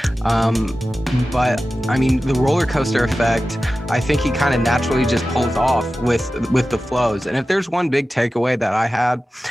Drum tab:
HH |xxxxxxxxxxxxxxxx|xxxxxxxxxxxxxxxx|xxxxxxxxxxxxxxxx|xxxxxxxxxxxxxxxx|
SD |--------o-------|--------o-------|--------o-------|----o---o-------|
BD |o---------------|o---o-------o---|o---------------|o---o-----------|